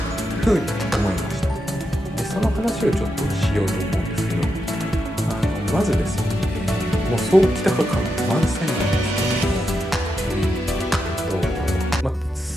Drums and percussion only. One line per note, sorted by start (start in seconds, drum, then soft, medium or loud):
0.06 closed hi-hat soft
0.06 cabasa soft
0.18 open hi-hat loud
0.18 cabasa medium
0.31 closed hi-hat medium
0.31 high tom medium
0.31 cabasa soft
0.43 kick loud
0.43 closed hi-hat medium
0.43 cabasa soft
0.56 closed hi-hat soft
0.56 cabasa soft
0.68 open hi-hat loud
0.68 cabasa medium
0.81 clap soft
0.81 closed hi-hat medium
0.81 cabasa soft
0.93 kick loud
0.93 clap loud
0.93 closed hi-hat medium
0.93 cabasa soft
1.06 closed hi-hat soft
1.06 cabasa soft
1.18 open hi-hat loud
1.18 high tom medium
1.18 cabasa medium
1.30 closed hi-hat medium
1.30 mid tom medium
1.30 cabasa soft
1.43 kick loud
1.43 closed hi-hat medium
1.43 mid tom soft
1.43 cabasa soft
1.56 closed hi-hat soft
1.56 cabasa soft
1.68 open hi-hat loud
1.68 high tom medium
1.68 cabasa medium
1.81 closed hi-hat medium
1.81 mid tom soft
1.81 cabasa soft
1.93 kick loud
1.93 closed hi-hat medium
1.93 cabasa soft
2.05 closed hi-hat soft
2.05 cabasa soft
2.18 open hi-hat loud
2.18 mid tom soft
2.18 cabasa medium
2.31 closed hi-hat medium
2.31 high tom medium
2.31 cabasa soft
2.43 kick loud
2.43 closed hi-hat medium
2.43 mid tom medium
2.43 cabasa soft
2.55 closed hi-hat soft
2.55 cabasa soft
2.68 open hi-hat loud
2.68 cabasa medium
2.80 closed hi-hat medium
2.80 high tom medium
2.80 cabasa soft
2.93 kick loud
2.93 closed hi-hat medium
2.93 cabasa soft
3.05 closed hi-hat soft
3.05 cabasa soft
3.18 open hi-hat loud
3.18 mid tom medium
3.18 cabasa medium
3.30 closed hi-hat medium
3.30 cabasa soft
3.43 kick loud
3.43 closed hi-hat medium
3.43 mid tom medium
3.43 cabasa soft
3.55 closed hi-hat soft
3.55 cabasa soft
3.68 open hi-hat loud
3.68 high tom medium
3.68 cabasa medium
3.80 closed hi-hat medium
3.80 cabasa soft
3.93 kick loud
3.93 closed hi-hat medium
3.93 cabasa soft
4.05 closed hi-hat soft
4.05 cabasa soft
4.18 open hi-hat loud
4.18 mid tom medium
4.18 cabasa medium
4.30 closed hi-hat medium
4.30 high tom medium
4.30 cabasa soft
4.43 kick loud
4.43 closed hi-hat medium
4.43 mid tom medium
4.43 high tom medium
4.43 cabasa soft
4.55 closed hi-hat soft
4.55 cabasa soft
4.68 open hi-hat loud
4.68 high tom medium
4.68 cabasa medium
4.81 closed hi-hat medium
4.81 mid tom medium
4.81 cabasa soft
4.93 kick loud
4.93 closed hi-hat medium
4.93 cabasa soft
5.06 closed hi-hat soft
5.06 cabasa soft
5.18 open hi-hat loud
5.18 mid tom medium
5.18 cabasa medium
5.31 closed hi-hat medium
5.31 cabasa soft
5.43 kick loud
5.43 closed hi-hat medium
5.43 mid tom medium
5.43 cabasa soft
5.55 closed hi-hat soft
5.55 cabasa soft
5.68 open hi-hat loud
5.68 mid tom medium
5.68 high tom medium
5.68 cabasa medium
5.80 closed hi-hat medium
5.80 cabasa soft
5.93 kick loud
5.93 closed hi-hat medium
5.93 mid tom medium
5.93 cabasa soft
6.05 closed hi-hat soft
6.05 cabasa soft
6.18 open hi-hat loud
6.18 mid tom medium
6.18 cabasa medium
6.30 closed hi-hat medium
6.30 high tom medium
6.30 cabasa soft
6.43 kick loud
6.43 closed hi-hat medium
6.43 mid tom medium
6.43 cabasa soft
6.55 closed hi-hat soft
6.55 cabasa soft
6.68 open hi-hat loud
6.68 mid tom medium
6.68 cabasa medium
6.81 closed hi-hat medium
6.81 high tom medium
6.81 cabasa soft
6.93 kick loud
6.93 closed hi-hat medium
6.93 mid tom medium
6.93 cabasa soft
7.06 closed hi-hat soft
7.06 cabasa soft
7.18 open hi-hat loud
7.18 mid tom medium
7.18 cabasa medium
7.31 closed hi-hat medium
7.31 cabasa soft
7.43 kick loud
7.43 closed hi-hat medium
7.43 mid tom medium
7.43 cabasa soft
7.56 closed hi-hat soft
7.56 mid tom medium
7.56 cabasa soft
7.68 open hi-hat loud
7.68 mid tom medium
7.68 high tom medium
7.68 cabasa medium
7.81 closed hi-hat medium
7.81 mid tom medium
7.81 cabasa soft
7.93 kick loud
7.93 closed hi-hat medium
7.93 mid tom medium
7.93 cabasa soft
8.06 closed hi-hat soft
8.06 mid tom medium
8.06 cabasa soft
8.18 open hi-hat loud
8.18 mid tom loud
8.18 cabasa medium
8.31 closed hi-hat medium
8.31 mid tom medium
8.31 high tom medium
8.31 cabasa soft
8.43 kick loud
8.43 closed hi-hat medium
8.43 mid tom loud
8.43 high tom medium
8.43 cabasa soft
8.55 closed hi-hat soft
8.55 mid tom medium
8.55 cabasa soft
8.68 open hi-hat loud
8.68 mid tom loud
8.68 high tom medium
8.68 cabasa medium
8.81 closed hi-hat medium
8.81 mid tom medium
8.81 cabasa soft
8.93 kick loud
8.93 closed hi-hat soft
8.93 mid tom loud
8.93 cabasa soft
9.06 closed hi-hat soft
9.06 mid tom loud
9.06 cabasa soft
9.18 open hi-hat loud
9.18 mid tom loud
9.18 cabasa medium
9.31 closed hi-hat medium
9.31 mid tom loud
9.31 cabasa soft
9.43 kick loud
9.43 closed hi-hat medium
9.43 crash loud
9.43 cabasa soft
9.56 closed hi-hat soft
9.56 cabasa soft
9.68 open hi-hat loud
9.68 high tom medium
9.68 cabasa medium
9.81 closed hi-hat medium
9.81 cabasa soft
9.93 kick loud
9.93 clap loud
9.93 closed hi-hat medium
9.93 cabasa soft
10.06 closed hi-hat soft
10.06 cabasa soft
10.18 open hi-hat loud
10.18 cabasa medium
10.30 closed hi-hat medium
10.30 cabasa soft
10.43 kick loud
10.43 closed hi-hat medium
10.43 cabasa soft
10.56 closed hi-hat soft
10.56 cabasa soft
10.68 open hi-hat loud
10.68 cabasa medium
10.80 closed hi-hat medium
10.80 cabasa soft
10.93 kick loud
10.93 clap loud
10.93 closed hi-hat medium
10.93 cabasa soft
11.05 closed hi-hat soft
11.05 cabasa soft
11.18 open hi-hat loud
11.18 cabasa medium
11.30 closed hi-hat medium
11.30 cabasa soft
11.43 kick loud
11.43 closed hi-hat medium
11.43 cabasa soft
11.56 closed hi-hat soft
11.56 cabasa soft
11.68 open hi-hat loud
11.68 high tom medium
11.68 cabasa medium
11.81 closed hi-hat medium
11.81 cabasa soft
11.93 kick loud
11.93 clap loud
11.93 cabasa soft